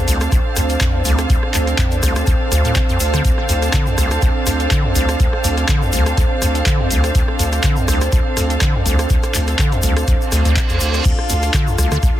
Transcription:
Already playing: analog synth pad C4, string section D4 A4 F5 A5
0.08 acid bass C2, sub bass D2, open hi-hat, shaker
0.20 cross-stick, closed hi-hat, shaker
0.32 acid bass D2, kick, cross-stick, closed hi-hat, shaker
0.56 sub bass D2, acid bass F2, cross-stick, open hi-hat, shaker
0.69 closed hi-hat, shaker
0.80 acid bass F2, kick, cross-stick, clap, closed hi-hat, shaker
0.94 acid bass E2
1.05 acid bass C2, sub bass D2, open hi-hat, shaker
1.18 cross-stick, closed hi-hat, shaker
1.30 acid bass D2, kick, closed hi-hat, shaker
1.43 cross-stick
1.54 sub bass D2, acid bass F2, clap, open hi-hat, shaker
1.67 cross-stick, closed hi-hat, shaker
1.78 acid bass F2, kick, clap, closed hi-hat, shaker
1.91 acid bass E2, closed hi-hat, shaker
2.03 acid bass C2, sub bass D2, cross-stick, open hi-hat, shaker
2.16 cross-stick, closed hi-hat, shaker
2.27 acid bass D2, kick, cross-stick, closed hi-hat, shaker
2.52 acid bass D2, sub bass D2, cross-stick, open hi-hat, shaker
2.65 acid bass A2, closed hi-hat, shaker
2.75 acid bass D3, kick, cross-stick, clap, closed hi-hat, shaker
2.89 acid bass F2, closed hi-hat, shaker
3.00 sub bass D2, open hi-hat, shaker
3.14 acid bass D3, cross-stick, closed hi-hat, shaker
3.25 acid bass D2, kick, closed hi-hat, shaker
3.38 cross-stick
3.49 sub bass D2, acid bass F2, open hi-hat, shaker
3.62 cross-stick, closed hi-hat, shaker
3.73 acid bass D3, kick, clap, closed hi-hat, shaker
3.87 acid bass E2, shaker
3.98 acid bass C2, sub bass D2, cross-stick, open hi-hat, shaker
4.11 cross-stick, closed hi-hat, shaker
4.22 acid bass D2, kick, cross-stick, closed hi-hat, shaker
4.46 sub bass D2, acid bass F2, cross-stick, open hi-hat, shaker
4.60 closed hi-hat, shaker
4.71 acid bass D3, kick, cross-stick, clap, closed hi-hat, shaker
4.85 acid bass E2
4.95 acid bass C2, sub bass D2, open hi-hat, shaker
5.09 cross-stick, closed hi-hat, shaker
5.20 acid bass D2, kick, closed hi-hat, shaker
5.33 cross-stick
5.44 sub bass D2, acid bass F2, open hi-hat, shaker
5.57 cross-stick, closed hi-hat, shaker
5.68 acid bass D3, kick, clap, closed hi-hat, shaker
5.82 acid bass E2, shaker
5.92 acid bass C2, sub bass D2, open hi-hat, shaker
6.06 cross-stick, closed hi-hat, shaker
6.17 acid bass D2, kick, cross-stick, closed hi-hat, shaker
6.42 sub bass D2, acid bass F2, cross-stick, open hi-hat, shaker
6.55 closed hi-hat, shaker
6.66 acid bass D3, kick, cross-stick, clap, closed hi-hat, shaker
6.80 acid bass E2
6.91 acid bass C2, sub bass D2, open hi-hat, shaker
7.04 cross-stick, closed hi-hat, shaker
7.15 acid bass D2, kick, closed hi-hat, shaker
7.28 cross-stick
7.39 sub bass D2, acid bass F2, open hi-hat, shaker
7.52 cross-stick, closed hi-hat, shaker
7.63 acid bass D3, kick, clap, closed hi-hat, shaker
7.76 acid bass E2, shaker
7.88 acid bass C2, sub bass D2, cross-stick, open hi-hat, shaker
8.01 cross-stick, closed hi-hat, shaker
8.12 acid bass D2, kick, cross-stick, closed hi-hat, shaker
8.37 sub bass D2, acid bass F2, cross-stick, open hi-hat, shaker
8.50 closed hi-hat, shaker
8.61 acid bass D3, kick, cross-stick, clap, closed hi-hat, shaker
8.75 acid bass E2
8.86 acid bass C2, sub bass D2, open hi-hat, shaker
8.99 cross-stick, closed hi-hat, shaker
9.10 acid bass D2, kick, closed hi-hat, shaker
9.23 cross-stick, closed hi-hat, shaker
9.34 sub bass D2, acid bass F2, clap, open hi-hat, shaker
9.47 cross-stick, closed hi-hat, shaker
9.59 acid bass D3, kick, clap, closed hi-hat, shaker
9.72 acid bass E2, closed hi-hat, shaker
9.82 acid bass C2, sub bass D2, open hi-hat, shaker
9.97 cross-stick, closed hi-hat, shaker
10.07 acid bass D2, kick, cross-stick, closed hi-hat, reverse cymbal, shaker
10.22 shaker
10.32 acid bass D2, sub bass D2, cross-stick, open hi-hat, shaker
10.45 acid bass D2, closed hi-hat, shaker
10.56 acid bass D1, kick, cross-stick, clap, closed hi-hat, shaker
10.69 acid bass E2, closed hi-hat, shaker
10.80 sub bass D2, open hi-hat, shaker
10.94 cross-stick, closed hi-hat, shaker
11.05 acid bass D2, analog synth pad F4, kick, closed hi-hat, crash, shaker
11.19 cross-stick
11.29 sub bass D2, acid bass F2, open hi-hat, shaker
11.42 cross-stick, closed hi-hat, shaker
11.54 acid bass D3, kick, clap, closed hi-hat, shaker
11.67 acid bass E2, shaker
11.78 acid bass C2, sub bass D2, cross-stick, open hi-hat, shaker
11.91 acid bass D3, cross-stick, closed hi-hat, shaker
12.03 acid bass D2, kick, cross-stick, closed hi-hat, shaker

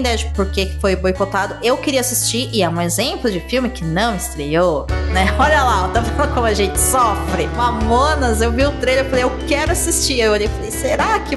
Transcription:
Already playing: analog synth bass D2
0.08 clean electric guitar C#4, closed hi-hat
0.34 clean electric guitar D4, closed hi-hat
0.61 closed hi-hat
0.88 closed hi-hat
1.15 analog synth bass A1, clean electric guitar C#4, closed hi-hat
1.41 clean electric guitar D4, closed hi-hat
1.68 clean electric guitar E4, closed hi-hat
1.95 clean electric guitar B3, closed hi-hat
2.21 clean electric guitar C#4, closed hi-hat
2.49 closed hi-hat
2.76 closed hi-hat
3.02 analog synth bass C2, clean electric guitar C4, closed hi-hat
3.29 clean electric guitar E4, closed hi-hat
3.55 clean electric guitar G4, closed hi-hat
3.82 clean electric guitar D4, closed hi-hat
4.08 clean electric guitar E4, closed hi-hat
4.35 closed hi-hat
4.62 closed hi-hat
4.88 analog synth bass D2, tonewheel organ D3 F#3 F#4, tenor saxophone F#3, clean electric guitar D4, kick, crash
5.09 tenor saxophone A3
5.16 tenor saxophone G#3, clean electric guitar E4, ride
5.42 clean electric guitar F#4, snare, ride
5.69 tenor saxophone F#3, clean electric guitar C#4, ride
5.95 analog synth bass D2, tenor saxophone E3, clean electric guitar D4, kick, ride
6.22 ride
6.48 tenor saxophone D3, ride
6.75 analog synth bass D2, tenor saxophone F#3, clean electric guitar D4, kick, ride
7.01 analog synth bass D2, tenor saxophone E3, clean electric guitar E4, snare, ride
7.27 clean electric guitar F#4, snare, ride
7.54 clean electric guitar C#4, ride
7.80 analog synth bass D2, tenor saxophone D3, clean electric guitar D4, kick, ride
8.08 ride
8.33 vibraphone F#4, ride
8.59 analog synth bass C2, tonewheel organ C3 A3 E4, clean electric guitar C4, vibraphone E4, kick, ride
8.86 clean electric guitar E4, vibraphone F#4, snare, ride
9.13 clean electric guitar G4, snare, ride
9.39 clean electric guitar D4, vibraphone E4, ride
9.66 analog synth bass C2, clean electric guitar E4, vibraphone G4, kick, ride
9.93 ride
10.19 ride
10.46 analog synth bass C2, clean electric guitar C4, kick, ride
10.72 analog synth bass C2, clean electric guitar E4, snare, ride
10.99 clean electric guitar G4, snare, ride
11.26 clean electric guitar D4, snare, ride

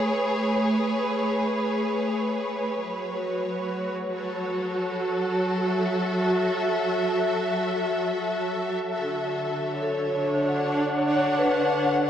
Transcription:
Already playing: string section A3 G#4 B4 C#5
2.81 string section F#3
3.13 string section F#4
4.17 string section A4
5.62 string section E5
9.05 string section D3
9.68 string section C#5
9.82 vibraphone A4
10.07 vibraphone C#5
10.15 string section D4
10.46 string section F#5
11.39 vibraphone B4

